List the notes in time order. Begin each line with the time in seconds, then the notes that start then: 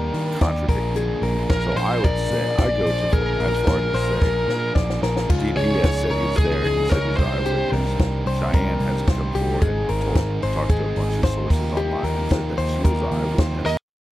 Already playing: G3 A#3 D4 G4 A#4
0.14 D#3 G3 A#3 D4 G4, open hi-hat
0.41 D#2 D5, kick, snare, closed hi-hat
0.68 A#1 F3 A#3 D4 G#4 A#4, kick, open hi-hat
0.96 A#2 D3 F3 A#3 D4 G#4, closed hi-hat
1.22 A#1 A#4, open hi-hat
1.36 F3 A#3 D4 G#4
1.49 A#1 A#4, kick, snare, closed hi-hat
1.76 A#1 F3 A#3 D4 G#4 C5, open hi-hat
2.03 A#1 F3 A#3 D4 G#4 A#4 D5, kick, closed hi-hat
2.30 A#2 F3 A#3 D4 G#4, open hi-hat
2.58 A#1 D5, kick, snare, closed hi-hat
2.85 A#1 F3 A#3 D4 G#4 C5, open hi-hat
3.12 A#1 A#2 D3 F3 A#3 D4 G#4 A#4, kick, closed hi-hat
3.40 A#1 A#4, open hi-hat
3.52 F3 A#3 D4 G#4
3.67 A#1, kick, snare, closed hi-hat
3.93 A#1 F3 A#3 D4 G#4 C5, open hi-hat
4.19 A#1 F3 A#3 D4 G#4 A#4, kick, snare
4.47 A#2 F3 A#3 D4 G#4, snare
4.75 A#1 D5, kick, snare
4.90 snare
5.01 A#1 F3 A#3 D4 G#4 A#4, snare
5.16 snare
5.27 C#2 F3 C#4 D#4 F4 G#4, kick, crash
5.56 C#2 G#4 C#5, open hi-hat
5.69 C#3 F3 C#4 D#4 G#4
5.83 C#2, kick, snare, closed hi-hat
6.09 C#2 F3 C#4 D#4 G#4 A#4, open hi-hat
6.36 C#2 F3 C#4 D#4 G#4, kick, closed hi-hat
6.64 C#2, open hi-hat
6.77 C#3 F3 C#4 D#4 G#4
6.90 C#2 A#4 C#5, kick, snare, closed hi-hat
7.17 C2 C3 D#3 G3 C4 D4 G4 C5, kick, open hi-hat
7.45 G3 C4 D4 G4, closed hi-hat
7.72 C2 A#4, open hi-hat
7.85 C3 D#3 G3 C4 D4 G4
7.99 C2, kick, snare, closed hi-hat
8.26 C2 G3 C4 D4 G4 C5, open hi-hat
8.53 C2 G3 C4 D4 G4 A#4, kick, closed hi-hat
8.80 C2, open hi-hat
8.93 C3 D#3 G3 C4 D4 G4
9.07 C2 C5, kick, snare, closed hi-hat
9.34 C2 C3 D#3 G3 C4 D4 G4, open hi-hat
9.60 G#1 G#3 C4 D#4 G#4, kick, closed hi-hat
9.89 G#1 A#4, open hi-hat
10.02 G#2 D#3 G#3 C4 D#4 G#4
10.15 G#1, kick, snare, closed hi-hat
10.41 G#1 G#3 C4 D#4 G#4 C5, open hi-hat
10.69 G#1 G#3 C4 D#4 G#4, kick, closed hi-hat
10.96 G#1, open hi-hat
11.09 G#2 D#3 G#3 C4 D#4 G#4
11.23 G#1 C5, kick, snare, closed hi-hat
11.48 D#2 D#3 F3 A#3 D#4 G4 A#4, kick, open hi-hat
11.76 F3 A#3 D#4 G4, closed hi-hat
12.03 D#2 A#4, open hi-hat
12.16 D#3 F3 A#3 D#4 G4
12.31 D#2, kick, snare, closed hi-hat
12.57 D#2 F3 A#3 D#4 G4 C5, open hi-hat
12.83 D#2 F3 A#3 D#4 G4 A#4, kick, closed hi-hat
13.11 D#2, open hi-hat
13.23 D#3 F3 A#3 D#4 G4
13.38 D#2 C5, kick, snare, closed hi-hat
13.64 D#2 D#3 F3 A#3 D#4 G4 A#4 D#5, open hi-hat